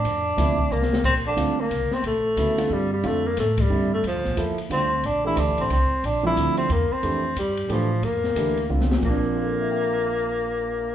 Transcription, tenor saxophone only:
X:1
M:3/4
L:1/16
Q:"Swing" 1/4=181
K:Bblyd
V:1 name="Tenor saxophone"
D8 B,4 | C2 D4 B,4 C2 | A,8 G,2 G,2 | A,2 B,2 A,2 G,4 A,2 |
F,4- F,/2 z3 z/2 C4 | D2 E3/2 C/2 D2 C2 C4 | D2 E4 C2 B,2 C2- | C4 G,4 F,4 |
B,8 z4 | B,12- | B,12 |]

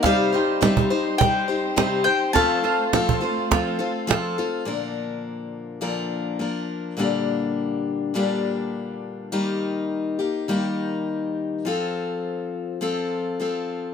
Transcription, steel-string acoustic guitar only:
X:1
M:4/4
L:1/8
Q:1/4=103
K:Bb
V:1 name="Steel-string acoustic guitar"
[C,G,EGc] [EGc] [C,G,EGc] [EGc] [G,EGc] [EGc] [C,G,EGc] [EGc] | [F,CFA] [CFA] [F,CFA] [CFA] [F,CFA] [CFA] [F,CFA] [CFA] | [B,,D,F,B,DB]4 [B,,D,F,B,DB]2 [F,B,DB]2 | [B,,D,G,B,DG]4 [B,,D,G,B,DG]4 |
[E,G,B,EG]3 [B,EG] [E,G,B,EG]4 | [F,CFA]4 [F,CFA]2 [F,CFA]2 |]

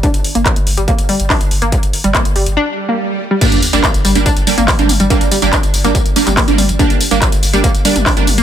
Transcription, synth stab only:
X:1
M:4/4
L:1/16
Q:1/4=142
K:Gm
V:1 name="Synth stab"
z16 | z16 | [G,B,D] z2 [G,B,D] z3 [G,B,D] z2 [G,B,D] z2 [G,B,D] z2 | [G,B,D] z2 [G,B,D] z3 [G,B,D] z2 [G,B,D] z2 [G,B,D] z2 |
[G,B,D] z2 [G,B,D] z3 [G,B,D] z2 [G,B,D] z2 [G,B,D] z2 |]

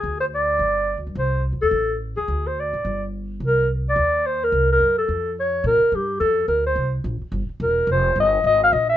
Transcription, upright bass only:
X:1
M:4/4
L:1/8
Q:"Swing" 1/4=214
K:Cm
V:1 name="Upright bass" clef=bass
D,,4 G,,,2- (3G,,, D,, G,, | C,,2- (3C,, E,, =E,, =A,,,3 _E,, | D,,3 A,,, G,,,4 | C,,4 E,,4 |
C,,2 ^F,,2 =F,,4 | B,, z G,,2 F,,2 D,,2 | C,,2 B,,, z G,,, z =E,,,2 | F,,,2 G,,,2 A,,,2 B,,,2 |]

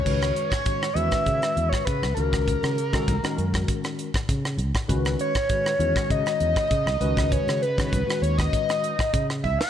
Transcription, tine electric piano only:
X:1
M:4/4
L:1/16
Q:1/4=99
K:C#m
V:1 name="Tine electric piano"
[D,G,CFB]3 z [D,G,CFc] z [D,G,CFB]6 z2 [D,G,CF^A]2- | [D,G,CF^A]2 z [D,G,CF=A] z [D,G,CF^A]6 z4 z | [D,G,CFB]3 z [D,G,CFB] z [D,G,CFc]6 z2 [D,G,CFB]2- | [D,G,CFB]2 z [D,G,CFc] z [D,G,CFB]6 z4 z |]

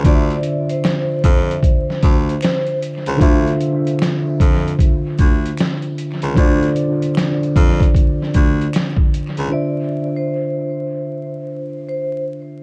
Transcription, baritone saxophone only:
X:1
M:4/4
L:1/16
Q:"Swing 16ths" 1/4=76
K:Dm
V:1 name="Baritone saxophone" clef=bass
D,,2 z4 F,,2 z2 D,,2 z3 ^C,, | D,,2 z4 F,,2 z2 D,,2 z3 ^C,, | D,,2 z4 F,,2 z2 D,,2 z3 ^C,, | z16 |]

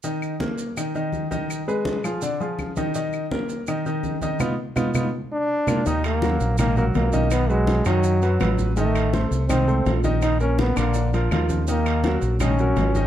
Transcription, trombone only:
X:1
M:4/4
L:1/16
Q:1/4=165
K:Bbphr
V:1 name="Trombone"
z16 | z16 | z16 | z8 z2 =D6 |
[K:Ebm] E2 B,6 B,2 B,2 B,4 | =B,2 A,4 ^F,8 z2 | =A,6 z2 =C4- C z3 | E2 D2 C2 B,4 z6 |
B,6 z2 D8 |]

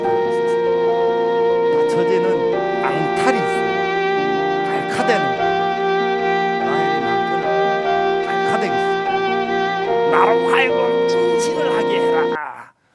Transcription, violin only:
X:1
M:3/4
L:1/8
Q:1/4=73
K:Bbmix
V:1 name="Violin"
B6 | G6 | G G G G G G | G G G G G G |
B2 B2 B2 |]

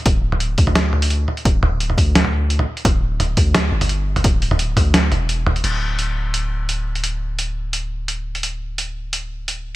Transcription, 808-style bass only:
X:1
M:4/4
L:1/8
Q:1/4=172
K:Cmix
V:1 name="808-style bass" clef=bass
D,,,3 D,,4 z | D,,,3 D,,4 z | D,,,3 D,,2 G,,,3 | D,,,3 D,,2 E,,,3 |
D,,,8- | D,,,8- | D,,,8 |]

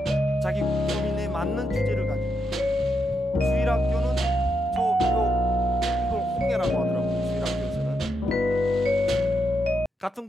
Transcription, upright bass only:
X:1
M:4/4
L:1/8
Q:"Swing" 1/4=73
K:Db
V:1 name="Upright bass" clef=bass
D,,4 A,,,2- (3A,,, C,, _C,, | C,,2- (3C,, E,, G,, =B,,,2- (3B,,, ^D,, B,,, | B,,,2- (3B,,, D,, =D,, =G,,,2 ^A,,,2 |]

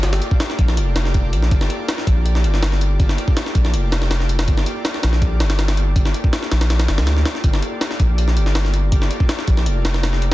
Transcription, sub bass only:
X:1
M:4/4
L:1/16
Q:1/4=162
K:Gm
V:1 name="Sub bass" clef=bass
G,,,2 z4 B,,,2 F,,,6 B,,,2 | G,,,2 z4 B,,,4 G,,,6 | G,,,2 z4 B,,,2 F,,,8 | G,,,2 z4 B,,,4 G,,,6 |
G,,,2 z4 B,,,4 G,,, D,,3 z2 | G,,,2 z4 B,,,4 G,,,6 | G,,,2 z4 B,,,2 F,,,8 |]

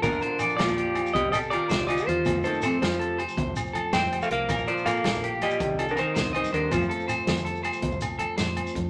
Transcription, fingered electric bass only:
X:1
M:12/8
L:1/8
Q:3/8=108
K:Bb
V:1 name="Fingered electric bass" clef=bass
B,,, z2 B,,,3 C,,3 C,,2 =E,, | F,, z2 F,,3 C,,3 F,,2 C,, | B,,, z2 B,,,3 C,,3 C,,2 E,, | F,, z2 F,,3 C,,3 F,,2 F,, |]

